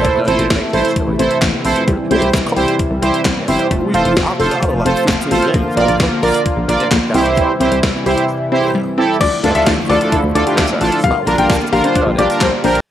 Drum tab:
CC |----------------|----------------|----------------|----------------|
HH |x-xxx-oxx-xxx-ox|x-xxx-oxx-xxx-ox|x-xxx-oxx-xxx-ox|x-xxx-oxx-xxx-ox|
CP |------------x---|------------x---|------------x---|------------x---|
SD |----o-------o---|----o-------o---|----o-------o---|----o-------o---|
BD |o---o---o---o---|o---o---o---o---|o---o---o---o---|o---o---o---o---|

CC |----------------|x---------------|----------------|
HH |x-xxx-ox--------|x-xxx-oxx-xxx-ox|x-xxx-oxx-xxx-ox|
CP |----------------|------------x---|------------x---|
SD |----o-----------|----o-------o---|----o-------o---|
BD |o---o-----------|o---o---o---o---|o---o---o---o---|